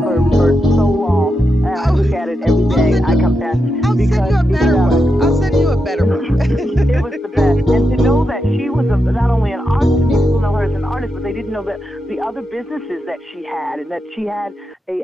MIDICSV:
0, 0, Header, 1, 4, 480
1, 0, Start_track
1, 0, Key_signature, 6, "major"
1, 0, Tempo, 612245
1, 258, Time_signature, 4, 2, 24, 8
1, 11553, End_track
2, 0, Start_track
2, 0, Title_t, "FM electric piano"
2, 0, Program_c, 0, 5
2, 0, Control_c, 0, 64, 127
2, 0, Note_on_c, 0, 56, 76
2, 0, Note_on_c, 0, 59, 73
2, 0, Note_on_c, 0, 63, 72
2, 0, Note_on_c, 0, 64, 69
2, 0, Note_on_c, 0, 65, 88
2, 0, Note_on_c, 0, 80, 72
2, 0, Note_on_c, 0, 82, 68
2, 17, Note_on_c, 0, 75, 67
2, 240, Note_off_c, 0, 75, 0
2, 247, Note_on_c, 0, 58, 83
2, 250, Note_on_c, 0, 61, 80
2, 254, Note_off_c, 0, 63, 0
2, 254, Note_on_c, 0, 63, 83
2, 259, Note_on_c, 0, 68, 99
2, 266, Control_c, 0, 64, 0
2, 267, Note_off_c, 0, 56, 0
2, 268, Note_off_c, 0, 65, 0
2, 268, Note_off_c, 0, 82, 0
2, 270, Note_off_c, 0, 59, 0
2, 271, Note_off_c, 0, 64, 0
2, 272, Note_off_c, 0, 80, 0
2, 416, Note_off_c, 0, 58, 0
2, 417, Note_off_c, 0, 61, 0
2, 420, Note_off_c, 0, 63, 0
2, 422, Note_off_c, 0, 68, 0
2, 426, Control_c, 0, 64, 127
2, 493, Note_on_c, 0, 58, 81
2, 495, Note_on_c, 0, 61, 76
2, 495, Note_on_c, 0, 63, 73
2, 501, Note_on_c, 0, 67, 72
2, 550, Note_off_c, 0, 67, 0
2, 553, Note_on_c, 0, 68, 89
2, 1150, Note_off_c, 0, 58, 0
2, 1152, Note_off_c, 0, 61, 0
2, 1152, Note_off_c, 0, 63, 0
2, 1181, Note_off_c, 0, 68, 0
2, 1931, Note_on_c, 0, 58, 79
2, 1936, Note_on_c, 0, 61, 72
2, 1940, Note_on_c, 0, 63, 77
2, 1943, Note_on_c, 0, 68, 92
2, 2097, Note_off_c, 0, 58, 0
2, 2100, Note_off_c, 0, 61, 0
2, 2102, Note_off_c, 0, 63, 0
2, 2103, Note_off_c, 0, 68, 0
2, 2164, Note_on_c, 0, 58, 89
2, 2168, Note_on_c, 0, 61, 80
2, 2171, Note_on_c, 0, 63, 80
2, 2178, Note_on_c, 0, 66, 101
2, 2188, Control_c, 0, 64, 0
2, 2334, Note_off_c, 0, 58, 0
2, 2336, Note_off_c, 0, 61, 0
2, 2337, Note_off_c, 0, 63, 0
2, 2341, Note_off_c, 0, 66, 0
2, 2345, Control_c, 0, 64, 127
2, 2407, Note_on_c, 0, 58, 83
2, 2410, Note_on_c, 0, 61, 74
2, 2413, Note_on_c, 0, 63, 76
2, 2416, Note_on_c, 0, 65, 97
2, 3067, Note_off_c, 0, 58, 0
2, 3068, Note_off_c, 0, 61, 0
2, 3070, Note_off_c, 0, 63, 0
2, 3071, Note_off_c, 0, 65, 0
2, 3606, Note_on_c, 0, 59, 93
2, 3613, Note_on_c, 0, 63, 84
2, 3613, Note_on_c, 0, 65, 80
2, 3615, Note_on_c, 0, 68, 104
2, 3625, Control_c, 0, 64, 0
2, 3772, Control_c, 0, 64, 127
2, 3803, Note_off_c, 0, 59, 0
2, 3806, Note_off_c, 0, 63, 0
2, 3806, Note_off_c, 0, 65, 0
2, 3807, Note_off_c, 0, 68, 0
2, 3842, Note_on_c, 0, 59, 81
2, 3845, Note_on_c, 0, 63, 76
2, 3850, Note_on_c, 0, 65, 75
2, 3850, Note_on_c, 0, 71, 92
2, 4012, Note_off_c, 0, 59, 0
2, 4014, Note_off_c, 0, 63, 0
2, 4016, Note_off_c, 0, 71, 0
2, 4017, Note_off_c, 0, 65, 0
2, 4085, Note_on_c, 0, 61, 90
2, 4090, Note_on_c, 0, 63, 77
2, 4092, Note_on_c, 0, 68, 80
2, 4096, Note_on_c, 0, 70, 94
2, 4106, Control_c, 0, 64, 0
2, 4254, Note_off_c, 0, 61, 0
2, 4254, Control_c, 0, 64, 127
2, 4256, Note_off_c, 0, 63, 0
2, 4257, Note_off_c, 0, 68, 0
2, 4259, Note_off_c, 0, 70, 0
2, 4331, Note_on_c, 0, 61, 89
2, 4337, Note_on_c, 0, 63, 78
2, 4339, Note_on_c, 0, 68, 75
2, 4345, Note_on_c, 0, 70, 85
2, 4988, Note_off_c, 0, 61, 0
2, 4991, Note_off_c, 0, 63, 0
2, 4992, Note_off_c, 0, 68, 0
2, 4995, Note_off_c, 0, 70, 0
2, 5776, Note_on_c, 0, 63, 77
2, 5777, Note_on_c, 0, 61, 78
2, 5778, Note_on_c, 0, 68, 72
2, 5786, Note_on_c, 0, 70, 88
2, 5939, Note_off_c, 0, 63, 0
2, 5940, Note_off_c, 0, 61, 0
2, 5940, Note_off_c, 0, 68, 0
2, 5944, Note_off_c, 0, 70, 0
2, 6012, Note_on_c, 0, 59, 86
2, 6016, Note_on_c, 0, 63, 78
2, 6017, Note_on_c, 0, 66, 78
2, 6022, Note_on_c, 0, 70, 92
2, 6025, Control_c, 0, 64, 0
2, 6138, Control_c, 0, 64, 127
2, 6177, Note_off_c, 0, 59, 0
2, 6179, Note_off_c, 0, 63, 0
2, 6179, Note_off_c, 0, 66, 0
2, 6182, Note_off_c, 0, 70, 0
2, 6257, Note_on_c, 0, 59, 86
2, 6259, Note_on_c, 0, 63, 69
2, 6262, Note_on_c, 0, 66, 76
2, 6265, Note_on_c, 0, 70, 87
2, 6911, Note_off_c, 0, 59, 0
2, 6912, Note_off_c, 0, 63, 0
2, 6913, Note_off_c, 0, 66, 0
2, 6915, Note_off_c, 0, 70, 0
2, 7686, Note_on_c, 0, 59, 77
2, 7690, Note_on_c, 0, 63, 72
2, 7693, Note_on_c, 0, 66, 70
2, 7695, Note_on_c, 0, 70, 87
2, 7854, Note_off_c, 0, 59, 0
2, 7856, Note_off_c, 0, 63, 0
2, 7857, Note_off_c, 0, 66, 0
2, 7858, Note_off_c, 0, 70, 0
2, 7915, Note_on_c, 0, 61, 79
2, 7927, Note_on_c, 0, 63, 76
2, 7940, Note_on_c, 0, 68, 72
2, 7944, Control_c, 0, 64, 0
2, 7952, Note_on_c, 0, 70, 91
2, 8101, Control_c, 0, 64, 127
2, 10689, Note_off_c, 0, 61, 0
2, 10701, Note_off_c, 0, 63, 0
2, 10714, Note_off_c, 0, 68, 0
2, 10726, Note_off_c, 0, 70, 0
2, 11553, End_track
3, 0, Start_track
3, 0, Title_t, "Fingered electric bass"
3, 0, Program_c, 1, 33
3, 132, Note_on_c, 1, 29, 82
3, 230, Note_off_c, 1, 29, 0
3, 255, Note_on_c, 1, 30, 106
3, 446, Note_off_c, 1, 30, 0
3, 499, Note_on_c, 1, 30, 104
3, 689, Note_off_c, 1, 30, 0
3, 852, Note_on_c, 1, 42, 104
3, 949, Note_off_c, 1, 42, 0
3, 1090, Note_on_c, 1, 35, 87
3, 1283, Note_off_c, 1, 35, 0
3, 1452, Note_on_c, 1, 37, 92
3, 1644, Note_off_c, 1, 37, 0
3, 1932, Note_on_c, 1, 34, 91
3, 2124, Note_off_c, 1, 34, 0
3, 2165, Note_on_c, 1, 35, 101
3, 2360, Note_off_c, 1, 35, 0
3, 2407, Note_on_c, 1, 35, 99
3, 2601, Note_off_c, 1, 35, 0
3, 2772, Note_on_c, 1, 47, 103
3, 2869, Note_off_c, 1, 47, 0
3, 3005, Note_on_c, 1, 47, 94
3, 3105, Note_off_c, 1, 47, 0
3, 3127, Note_on_c, 1, 35, 89
3, 3321, Note_off_c, 1, 35, 0
3, 3370, Note_on_c, 1, 35, 107
3, 3563, Note_off_c, 1, 35, 0
3, 3617, Note_on_c, 1, 37, 92
3, 3711, Note_off_c, 1, 37, 0
3, 3734, Note_on_c, 1, 35, 98
3, 3830, Note_off_c, 1, 35, 0
3, 3854, Note_on_c, 1, 28, 100
3, 3971, Note_off_c, 1, 28, 0
3, 3971, Note_on_c, 1, 29, 92
3, 4068, Note_off_c, 1, 29, 0
3, 4095, Note_on_c, 1, 30, 109
3, 4286, Note_off_c, 1, 30, 0
3, 4333, Note_on_c, 1, 30, 100
3, 4524, Note_off_c, 1, 30, 0
3, 4701, Note_on_c, 1, 42, 96
3, 4794, Note_off_c, 1, 42, 0
3, 4935, Note_on_c, 1, 35, 92
3, 5125, Note_off_c, 1, 35, 0
3, 5297, Note_on_c, 1, 37, 93
3, 5486, Note_off_c, 1, 37, 0
3, 5775, Note_on_c, 1, 31, 89
3, 5965, Note_off_c, 1, 31, 0
3, 6009, Note_on_c, 1, 32, 102
3, 6202, Note_off_c, 1, 32, 0
3, 6253, Note_on_c, 1, 32, 103
3, 6444, Note_off_c, 1, 32, 0
3, 6618, Note_on_c, 1, 44, 96
3, 6712, Note_off_c, 1, 44, 0
3, 6858, Note_on_c, 1, 47, 88
3, 6952, Note_off_c, 1, 47, 0
3, 6972, Note_on_c, 1, 35, 82
3, 7163, Note_off_c, 1, 35, 0
3, 7215, Note_on_c, 1, 35, 92
3, 7405, Note_off_c, 1, 35, 0
3, 7582, Note_on_c, 1, 30, 82
3, 7674, Note_off_c, 1, 30, 0
3, 7696, Note_on_c, 1, 28, 91
3, 7791, Note_off_c, 1, 28, 0
3, 7816, Note_on_c, 1, 29, 85
3, 7910, Note_off_c, 1, 29, 0
3, 7934, Note_on_c, 1, 30, 93
3, 10708, Note_off_c, 1, 30, 0
3, 11553, End_track
4, 0, Start_track
4, 0, Title_t, "Muted fingered electric bass strokes"
4, 739, Note_on_c, 9, 29, 44
4, 817, Note_off_c, 9, 29, 0
4, 2655, Note_on_c, 9, 29, 47
4, 2733, Note_off_c, 9, 29, 0
4, 4581, Note_on_c, 9, 29, 44
4, 4659, Note_off_c, 9, 29, 0
4, 6497, Note_on_c, 9, 29, 44
4, 6576, Note_off_c, 9, 29, 0
4, 11553, End_track
0, 0, End_of_file